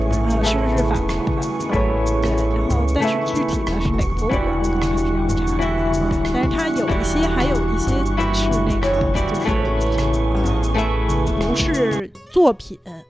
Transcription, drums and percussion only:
0.11 low conga, cabasa
0.30 cabasa
0.46 cabasa
0.76 high conga, cabasa
0.94 kick, muted conga, cabasa
1.09 cross-stick, cabasa
1.27 kick, high conga
1.42 cabasa
1.60 muted conga, cabasa
1.73 kick, cabasa
2.07 cabasa
2.24 cross-stick, high conga, cabasa
2.38 cabasa
2.70 low conga, cabasa
2.88 cabasa
3.02 cabasa
3.34 high conga, cabasa
3.53 kick, cabasa
3.67 cross-stick, cabasa
3.85 kick, high conga
3.99 kick, cabasa
4.17 muted conga, cabasa
4.31 kick, cabasa
4.64 cabasa
4.82 cross-stick, high conga, cabasa
4.98 cabasa
5.29 low conga, cabasa
5.47 cabasa
5.62 cabasa
5.92 high conga, cabasa
6.11 kick, muted conga, cabasa
6.25 cross-stick, cabasa
6.43 kick, high conga
6.59 cabasa
6.76 muted conga, cabasa
6.90 kick, cabasa
7.23 cabasa
7.40 cross-stick, high conga, cabasa
7.55 cabasa
7.87 low conga, cabasa
8.06 cabasa
8.20 cabasa
8.51 high conga, cabasa
8.69 kick, cabasa
8.83 cross-stick, cabasa
9.01 kick, high conga
9.15 kick, cabasa
9.34 muted conga, cabasa
9.48 kick, cabasa
9.81 cabasa
9.98 cross-stick, high conga, cabasa
10.14 cabasa
10.44 low conga, cabasa
10.63 cabasa
10.79 cabasa
11.09 high conga, cabasa
11.27 kick, muted conga, cabasa
11.41 cross-stick, cabasa
11.59 kick, high conga
11.74 cabasa
11.91 muted conga, cabasa

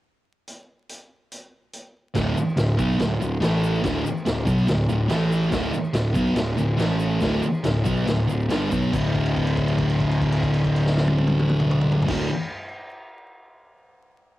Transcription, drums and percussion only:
0.47 closed hi-hat
0.89 closed hi-hat
1.32 closed hi-hat
1.73 closed hi-hat
2.15 kick, snare, crash, shaker
2.37 shaker
2.49 shaker
2.57 snare, crash, shaker
2.79 kick, shaker
2.91 shaker
3.00 snare, crash, shaker
3.22 shaker
3.42 snare, crash, shaker
3.64 shaker
3.75 shaker
3.84 kick, snare, crash, shaker
4.06 shaker
4.17 shaker
4.26 snare, crash, shaker
4.47 kick, shaker
4.58 shaker
4.68 snare, crash, shaker
4.89 shaker
5.10 snare, crash, shaker
5.32 shaker
5.43 shaker
5.52 kick, snare, crash, shaker
5.74 shaker
5.84 shaker
5.94 snare, crash, shaker
6.15 kick, shaker
6.26 shaker
6.36 snare, crash, shaker
6.58 shaker
6.79 snare, crash, shaker
7.00 shaker
7.10 shaker
7.20 kick, snare, crash, shaker
7.42 shaker
7.54 shaker
7.64 snare, crash, shaker
7.85 kick, shaker
7.97 shaker
8.07 snare, crash, shaker
8.29 shaker
8.40 shaker
8.50 snare, crash, shaker
8.72 kick, shaker
8.82 shaker
8.93 kick, crash, shaker
9.15 kick, crash
9.26 crash
9.36 kick, crash
9.47 crash
9.57 kick, crash
9.68 crash
9.78 kick, crash
9.90 crash
10.00 kick, crash
10.11 crash
10.22 kick, crash
10.32 crash
10.43 kick, crash
10.54 crash
10.64 kick, crash
10.76 crash
10.86 snare
10.97 snare
11.08 high tom
11.18 high tom
11.27 high tom
11.39 mid tom
11.49 mid tom
11.60 mid tom
11.71 mid tom
11.81 mid tom
11.92 floor tom
12.02 floor tom
12.08 kick, snare, crash

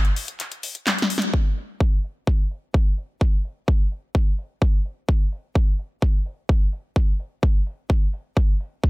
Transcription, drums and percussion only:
0.05 closed hi-hat
0.16 open hi-hat
0.28 closed hi-hat
0.40 clap, closed hi-hat
0.52 closed hi-hat
0.63 open hi-hat
0.75 closed hi-hat
0.87 snare, clap, closed hi-hat
0.98 snare, closed hi-hat
1.10 open hi-hat
1.18 snare, closed hi-hat
1.34 kick
1.57 open hi-hat
1.80 kick
2.04 open hi-hat
2.27 kick
2.51 open hi-hat
2.74 kick
2.98 open hi-hat
3.21 kick
3.44 open hi-hat
3.68 kick
3.91 open hi-hat
4.15 kick
4.38 open hi-hat
4.62 kick
4.85 open hi-hat
5.09 kick
5.32 open hi-hat
5.55 kick
5.79 open hi-hat
6.02 kick
6.26 open hi-hat
6.49 kick
6.73 open hi-hat
6.96 kick
7.19 open hi-hat
7.43 kick
7.66 open hi-hat
7.90 kick
8.13 open hi-hat
8.37 kick
8.60 open hi-hat
8.84 kick

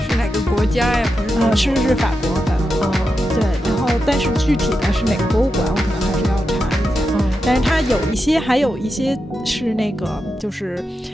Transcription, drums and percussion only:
0.11 kick, snare, clap, tambourine
0.34 open hi-hat, tambourine
0.57 kick, closed hi-hat, tambourine, shaker
0.71 shaker
0.81 snare, open hi-hat, tambourine
0.94 closed hi-hat, high woodblock, shaker
1.05 kick, snare, clap, closed hi-hat, tambourine, shaker
1.17 snare, high woodblock, shaker
1.29 open hi-hat, tambourine
1.41 closed hi-hat, shaker
1.52 kick, closed hi-hat, tambourine, high woodblock, shaker
1.65 shaker
1.76 open hi-hat, tambourine
1.88 closed hi-hat, shaker
1.99 kick, snare, clap, closed hi-hat, open hi-hat, shaker
2.12 shaker
2.23 open hi-hat, tambourine
2.35 closed hi-hat, shaker
2.47 kick, closed hi-hat, tambourine, shaker
2.59 closed hi-hat, shaker
2.70 open hi-hat, tambourine
2.83 closed hi-hat, high woodblock, shaker
2.94 kick, snare, clap, closed hi-hat, tambourine, shaker
3.07 kick, high woodblock, shaker
3.17 open hi-hat, tambourine
3.30 closed hi-hat, shaker
3.41 kick, closed hi-hat, tambourine, shaker
3.53 snare, clap, closed hi-hat, shaker
3.65 snare, open hi-hat, tambourine
3.77 snare, closed hi-hat, shaker
3.89 kick, snare, clap, closed hi-hat, tambourine, shaker
4.01 shaker
4.12 open hi-hat, tambourine
4.24 closed hi-hat, shaker
4.35 kick, closed hi-hat, tambourine, shaker
4.48 shaker
4.59 snare, open hi-hat, tambourine
4.72 closed hi-hat, high woodblock, shaker
4.83 kick, snare, clap, closed hi-hat, tambourine, shaker
4.95 snare, high woodblock, shaker
5.07 open hi-hat, tambourine
5.19 closed hi-hat, shaker
5.30 kick, closed hi-hat, tambourine, high woodblock, shaker
5.42 shaker
5.54 open hi-hat, tambourine
5.66 closed hi-hat, shaker
5.78 kick, snare, clap, closed hi-hat, open hi-hat, shaker
5.90 shaker
6.01 open hi-hat, tambourine
6.14 closed hi-hat, shaker
6.24 kick, closed hi-hat, tambourine, shaker
6.37 closed hi-hat, shaker
6.49 open hi-hat, tambourine
6.60 closed hi-hat, high woodblock, shaker
6.72 kick, snare, clap, closed hi-hat, tambourine, shaker
6.85 kick, closed hi-hat, high woodblock, shaker
6.95 snare, open hi-hat, tambourine
7.08 closed hi-hat, shaker
7.19 kick, closed hi-hat, tambourine, shaker
7.32 snare, clap, closed hi-hat, shaker
7.43 snare, open hi-hat, tambourine
7.55 snare, closed hi-hat, shaker
7.66 kick, snare, clap, closed hi-hat, tambourine, shaker
7.73 snare, tambourine
7.79 snare, closed hi-hat, tambourine, shaker
7.84 snare, tambourine
7.90 open hi-hat, tambourine
8.03 closed hi-hat, shaker
8.85 open hi-hat
9.32 open hi-hat

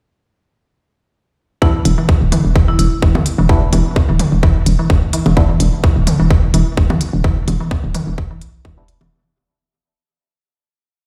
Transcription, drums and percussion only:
1.62 kick
1.85 open hi-hat
2.09 kick
2.32 open hi-hat, mid tom
2.56 kick
2.79 open hi-hat
3.02 kick
3.15 mid tom, low bongo
3.26 open hi-hat
3.49 kick
3.73 open hi-hat, low bongo
3.96 kick, low bongo
4.19 open hi-hat, mid tom
4.43 kick
4.66 open hi-hat
4.90 kick
5.13 open hi-hat
5.26 low bongo
5.37 kick
5.60 open hi-hat
5.84 kick
6.07 open hi-hat, mid tom
6.31 kick
6.54 open hi-hat
6.77 kick
6.90 mid tom, low bongo
7.01 open hi-hat
7.24 kick
7.48 open hi-hat, low bongo
7.71 kick, low bongo
7.95 open hi-hat, mid tom
8.18 kick
8.41 open hi-hat
8.65 kick
8.88 open hi-hat
9.01 low bongo

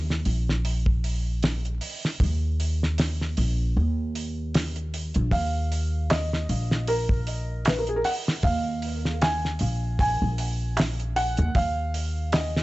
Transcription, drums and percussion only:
0.10 snare
0.25 open hi-hat
0.49 snare
0.65 open hi-hat
0.86 kick
1.04 open hi-hat
1.43 snare, open hi-hat
1.65 closed hi-hat
1.81 open hi-hat
2.05 snare
2.20 kick, open hi-hat
2.60 open hi-hat
2.83 snare
2.98 snare, open hi-hat
3.21 snare
3.37 open hi-hat
4.15 open hi-hat
4.54 snare, open hi-hat
4.76 closed hi-hat
4.94 open hi-hat
5.14 closed hi-hat
5.31 kick, open hi-hat
5.72 open hi-hat
6.10 snare, open hi-hat, darbuka tek
6.33 snare
6.49 open hi-hat
6.71 snare
6.88 open hi-hat
7.09 kick
7.27 open hi-hat
7.65 snare, open hi-hat, darbuka tek
7.87 closed hi-hat
8.04 open hi-hat
8.28 snare
8.43 kick, open hi-hat
8.82 open hi-hat
9.05 snare
9.22 snare, open hi-hat, darbuka tek
9.45 snare
9.59 open hi-hat
9.99 kick, open hi-hat
10.38 open hi-hat
10.77 snare, open hi-hat, darbuka tek
11.00 closed hi-hat
11.16 open hi-hat
11.37 closed hi-hat
11.55 kick, open hi-hat
11.94 open hi-hat
12.32 snare, open hi-hat, darbuka tek
12.57 snare

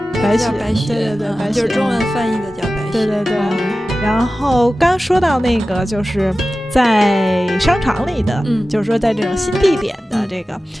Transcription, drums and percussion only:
0.14 riq, darbuka dum
0.31 darbuka ka
0.44 riq, darbuka tek
0.76 riq, darbuka dum
1.39 riq, darbuka tek
1.70 riq, darbuka ka
2.01 riq, darbuka dum
2.33 riq, darbuka tek
2.64 riq, darbuka dum
3.27 riq, darbuka tek
3.57 riq, darbuka ka
3.89 riq, darbuka dum
4.04 riq, darbuka ka
4.20 riq, darbuka tek
4.51 riq, darbuka dum
5.15 riq, darbuka tek
5.24 darbuka ka
5.30 riq, darbuka tek
5.39 darbuka ka
5.45 riq, darbuka tek
5.55 darbuka ka
5.60 riq, darbuka tek
5.71 riq, darbuka ka
5.79 darbuka dum
5.94 darbuka ka
6.07 riq, darbuka tek
6.38 riq, darbuka dum
7.01 riq, darbuka tek
7.32 riq, darbuka ka
7.64 riq, darbuka dum
7.81 darbuka ka
7.96 riq, darbuka tek
8.27 riq, darbuka dum
8.91 riq, darbuka tek
9.22 riq, darbuka ka
9.52 riq, darbuka dum
9.70 darbuka ka

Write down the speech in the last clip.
白雪，白雪，对对对，白雪就是中文翻译的叫白雪，对对。对。然后刚说到那个，就是在商场里的，嗯，就是说在这种新地点的这个，